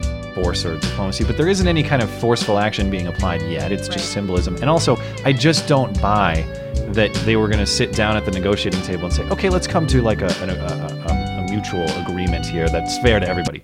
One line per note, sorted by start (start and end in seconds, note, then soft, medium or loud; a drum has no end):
0.00 0.27 A1 medium
0.00 0.41 G3 medium
0.00 1.60 G3 loud
0.00 4.33 G3 medium
0.00 0.41 B3 medium
0.00 0.80 D4 medium
0.00 1.20 F#4 medium
0.00 4.33 F#4 medium
0.00 0.43 B4 medium
0.00 0.65 D5 loud
0.00 4.33 D5 medium
0.00 kick medium
0.00 closed hi-hat medium
0.00 tambourine soft
0.23 closed hi-hat soft
0.41 0.74 G1 medium
0.41 1.29 G3 medium
0.41 1.99 B3 medium
0.41 1.30 D4 medium
0.41 1.30 F#4 medium
0.41 1.31 B4 medium
0.41 kick medium
0.41 closed hi-hat medium
0.41 tambourine soft
0.63 1.26 D5 medium
0.63 closed hi-hat soft
0.81 1.14 B1 medium
0.81 3.17 D4 medium
0.81 snare loud
0.81 closed hi-hat medium
0.81 tambourine medium
1.21 1.53 F#1 medium
1.21 1.41 E4 medium
1.21 kick medium
1.21 closed hi-hat medium
1.21 tambourine medium
1.25 1.35 B4 medium
1.41 2.38 F#4 medium
1.41 closed hi-hat soft
1.59 2.76 G1 loud
1.59 2.77 G3 medium
1.59 4.81 G3 medium
1.59 2.77 D4 medium
1.59 2.78 F#4 medium
1.59 1.68 A4 medium
1.59 kick medium
1.59 closed hi-hat medium
1.59 tambourine soft
1.65 2.82 B4 medium
1.65 2.38 D5 medium
1.80 closed hi-hat soft
2.00 2.77 B3 medium
2.00 closed hi-hat medium
2.00 tambourine soft
2.21 closed hi-hat soft
2.39 4.45 F#4 medium
2.39 snare loud
2.39 closed hi-hat medium
2.39 tambourine medium
2.43 3.23 D5 medium
2.61 closed hi-hat soft
2.79 3.11 G1 medium
2.79 3.58 B3 medium
2.79 kick medium
2.79 closed hi-hat medium
2.79 tambourine soft
2.99 closed hi-hat soft
3.18 3.50 G2 loud
3.18 3.96 D4 medium
3.18 3.61 B4 medium
3.18 kick medium
3.18 closed hi-hat medium
3.18 tambourine soft
3.40 closed hi-hat soft
3.56 4.21 G1 medium
3.56 4.34 G3 medium
3.56 4.37 D4 medium
3.56 4.37 F#4 medium
3.56 4.38 D5 medium
3.56 tambourine soft
3.60 4.01 C5 loud
3.60 closed hi-hat medium
3.78 closed hi-hat soft
3.97 4.45 D4 medium
3.97 snare medium
3.97 closed hi-hat loud
3.97 tambourine medium
4.02 4.81 A4 medium
4.35 5.64 A1 medium
4.35 4.77 A2 medium
4.35 7.50 C#3 medium
4.35 5.63 G3 medium
4.35 7.51 A3 medium
4.35 5.63 C#4 medium
4.35 5.64 E4 medium
4.35 11.05 G4 medium
4.35 5.64 A4 medium
4.35 kick loud
4.35 closed hi-hat medium
4.35 tambourine medium
4.57 closed hi-hat medium
4.77 7.61 A2 medium
4.77 5.20 C#5 medium
4.77 closed hi-hat medium
4.96 closed hi-hat soft
5.17 5.95 G3 medium
5.17 5.32 B4 medium
5.17 closed hi-hat medium
5.31 5.37 E5 medium
5.37 5.98 D5 loud
5.37 closed hi-hat soft
5.56 8.36 G4 medium
5.56 snare loud
5.56 closed hi-hat medium
5.56 tambourine medium
5.77 closed hi-hat soft
5.95 6.59 A1 medium
5.95 6.75 G3 medium
5.95 6.92 C#5 medium
5.95 kick medium
5.95 closed hi-hat medium
5.95 tambourine soft
6.16 closed hi-hat medium
6.34 7.13 C#4 medium
6.34 kick medium
6.34 closed hi-hat medium
6.34 tambourine soft
6.55 closed hi-hat soft
6.73 7.05 B1 medium
6.73 7.50 G3 medium
6.73 8.33 G3 medium
6.73 7.53 C#4 medium
6.73 7.54 E4 medium
6.73 7.52 A4 medium
6.73 kick medium
6.73 closed hi-hat medium
6.73 tambourine soft
6.94 7.56 C#5 loud
6.94 closed hi-hat soft
7.14 7.54 A1 loud
7.14 7.61 C#4 medium
7.14 snare loud
7.14 closed hi-hat medium
7.14 tambourine medium
7.51 7.85 D2 loud
7.51 11.04 D3 medium
7.51 7.93 D3 medium
7.51 8.78 G3 medium
7.51 8.79 C4 medium
7.51 11.04 C4 medium
7.51 8.79 D4 medium
7.51 8.80 A4 medium
7.51 kick loud
7.51 closed hi-hat medium
7.51 tambourine soft
7.56 7.95 B4 medium
7.74 closed hi-hat medium
7.92 9.07 D2 loud
7.92 11.08 D3 medium
7.92 8.75 C5 medium
7.92 closed hi-hat medium
7.92 tambourine soft
8.12 closed hi-hat soft
8.32 9.10 A3 medium
8.32 closed hi-hat medium
8.32 tambourine soft
8.53 closed hi-hat soft
8.72 10.68 G4 medium
8.72 9.13 D5 loud
8.72 snare loud
8.72 closed hi-hat medium
8.72 tambourine medium
8.93 closed hi-hat soft
9.10 9.43 D2 medium
9.10 9.89 A3 medium
9.10 10.31 D5 medium
9.10 kick medium
9.10 closed hi-hat medium
9.10 tambourine soft
9.31 closed hi-hat soft
9.50 10.28 C4 medium
9.50 kick medium
9.50 closed hi-hat medium
9.50 tambourine soft
9.70 9.86 A2 medium
9.70 closed hi-hat soft
9.88 10.05 C2 medium
9.88 10.77 G3 medium
9.88 11.16 A3 medium
9.88 10.77 C4 medium
9.88 10.78 D4 medium
9.88 10.78 G4 medium
9.88 kick medium
9.88 closed hi-hat medium
9.88 tambourine soft
10.10 10.26 D2 medium
10.10 closed hi-hat soft
10.29 11.16 C4 medium
10.29 11.12 D5 medium
10.29 muted fingered electric bass stroke soft
10.29 snare loud
10.29 closed hi-hat medium
10.29 tambourine medium
10.49 10.65 D2 loud
10.49 snare soft
10.49 closed hi-hat soft
10.69 11.01 D3 loud
10.69 13.48 G4 medium
10.69 closed hi-hat medium
10.69 tambourine medium
10.89 closed hi-hat medium
11.07 12.23 G1 loud
11.07 12.25 F#3 medium
11.07 12.24 G3 medium
11.07 13.48 G3 medium
11.07 13.48 B3 medium
11.07 13.48 D4 medium
11.07 12.25 D4 medium
11.07 13.48 B4 medium
11.07 12.26 B4 medium
11.07 11.69 F#5 medium
11.07 kick loud
11.07 closed hi-hat medium
11.07 tambourine soft
11.26 closed hi-hat soft
11.48 12.26 B3 medium
11.48 closed hi-hat medium
11.68 12.28 G5 loud
11.68 closed hi-hat medium
11.87 snare loud
11.87 closed hi-hat medium
11.87 tambourine medium
12.09 closed hi-hat soft
12.27 12.90 A1 medium
12.27 13.05 B3 medium
12.27 13.26 F#5 loud
12.27 kick medium
12.27 closed hi-hat medium
12.27 tambourine soft
12.47 closed hi-hat medium
12.66 13.45 D4 medium
12.66 kick medium
12.66 closed hi-hat medium
12.66 tambourine soft
12.86 closed hi-hat soft
13.04 13.37 G1 medium
13.04 13.48 G3 medium
13.04 13.48 B3 medium
13.04 13.48 D4 medium
13.04 13.48 F#4 medium
13.04 13.48 B4 medium
13.04 kick medium
13.04 closed hi-hat medium
13.04 tambourine soft
13.25 13.47 F#5 loud
13.25 closed hi-hat soft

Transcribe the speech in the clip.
force or diplomacy, but there isn't any kind of forceful action being applied yet. It's just symbolism, and also, I just don't buy that they were going to sit down at the negotiating table and say, okay, let's come to like a, a, a, a mutual agreement here that's fair to everybody.